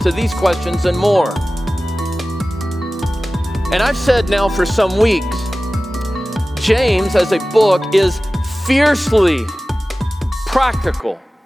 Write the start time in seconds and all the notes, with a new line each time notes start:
Already playing: D3 A3 D4 F#4 D5
0.01 D2 B5, kick, closed hi-hat
0.11 D3 F#5, closed hi-hat
0.21 D2, kick, closed hi-hat
0.32 A3 C#6, closed hi-hat, open hi-hat
0.39 closed hi-hat
0.46 closed hi-hat
0.53 D3 D6, finger snap, snare, closed hi-hat
0.63 closed hi-hat
0.73 D2 D4 C#6, kick, closed hi-hat
0.84 A2, kick, closed hi-hat
0.94 D3, closed hi-hat
1.05 closed hi-hat
1.15 D5 B5
1.26 closed hi-hat
1.31 closed hi-hat
1.36 E1 E2 B3 E4 G4 E5 A5, kick, closed hi-hat
1.41 closed hi-hat
1.47 closed hi-hat
1.57 closed hi-hat
1.67 E2 B5, kick, closed hi-hat
1.77 E2 B5, closed hi-hat
1.88 closed hi-hat
1.98 E3 C#6, closed hi-hat
2.06 closed hi-hat
2.12 closed hi-hat
2.19 E2 D6, finger snap, snare, closed hi-hat
2.30 closed hi-hat
2.40 E2 G3 E6, kick, closed hi-hat
2.51 closed hi-hat
2.61 E2 D6, closed hi-hat
2.71 closed hi-hat
2.81 B3 C#6
2.92 closed hi-hat
2.99 E1 E2 A5, kick, closed hi-hat
3.06 closed hi-hat
3.13 closed hi-hat
3.23 G1, finger snap, snare, closed hi-hat
3.34 E2 B5, kick, closed hi-hat
3.44 E2 A5, closed hi-hat
3.55 E1, kick, closed hi-hat
3.65 E3 C#6, closed hi-hat
3.72 closed hi-hat
3.79 closed hi-hat
3.86 E2 D6, finger snap, snare, closed hi-hat
3.96 B1, closed hi-hat
4.07 D1 G3 C#6, kick, closed hi-hat
4.17 E1, kick, closed hi-hat
4.27 E2, closed hi-hat
4.38 closed hi-hat
4.48 B3 G5 B5
4.59 closed hi-hat
4.66 B1 B2 B3 F#4 A4 D5 A5, kick, closed hi-hat
4.73 closed hi-hat
4.80 closed hi-hat
4.90 closed hi-hat
5.01 B1 B5, kick, closed hi-hat
5.11 B2 B5, closed hi-hat
5.22 closed hi-hat
5.32 F#3 C#6, closed hi-hat
5.39 closed hi-hat
5.46 closed hi-hat
5.53 B2 D6, finger snap, snare, closed hi-hat
5.63 closed hi-hat
5.73 B1 A3 E6, kick, closed hi-hat
5.84 closed hi-hat
5.94 B2 D6, closed hi-hat
6.05 closed hi-hat
6.15 B3 C#6
6.26 closed hi-hat
6.33 D2 D3 A3 D4 A5, kick, closed hi-hat
6.39 closed hi-hat
6.47 closed hi-hat
6.57 finger snap, snare, closed hi-hat
6.67 D2 B5, kick, closed hi-hat
6.78 D3 F#5, closed hi-hat
6.88 D2, kick, closed hi-hat
6.98 A3 C#6, closed hi-hat, open hi-hat
7.05 closed hi-hat
7.12 closed hi-hat
7.19 D3 D6, finger snap, snare, closed hi-hat
7.30 closed hi-hat
7.40 D4 C#6, closed hi-hat
7.51 closed hi-hat
7.61 D3, closed hi-hat
7.71 closed hi-hat
7.82 D5 B5
7.92 closed hi-hat
7.97 closed hi-hat
8.03 E1 A5, kick, closed hi-hat
8.08 closed hi-hat
8.13 closed hi-hat
8.24 closed hi-hat
8.34 E2 B5, kick, closed hi-hat
8.44 closed hi-hat
8.55 closed hi-hat
8.65 C#6, closed hi-hat
8.86 D6, finger snap, snare, closed hi-hat
8.96 closed hi-hat
9.07 E2 E6, kick, closed hi-hat
9.17 closed hi-hat
9.27 D6, closed hi-hat
9.38 closed hi-hat
9.48 C#6, closed hi-hat
9.59 closed hi-hat
9.69 E1 A5, kick, closed hi-hat
9.80 closed hi-hat
9.90 G1, finger snap, snare, closed hi-hat
10.01 E2 B5, kick, closed hi-hat
10.11 closed hi-hat
10.21 E1, kick, closed hi-hat
10.32 C#6, open hi-hat
10.53 D6, finger snap, snare, closed hi-hat
10.63 B1, closed hi-hat
10.73 D1 C#6, kick, closed hi-hat
10.84 E1, kick, closed hi-hat
10.94 closed hi-hat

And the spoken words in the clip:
to these questions and more. And I've said now for some weeks, James as a book is fiercely practical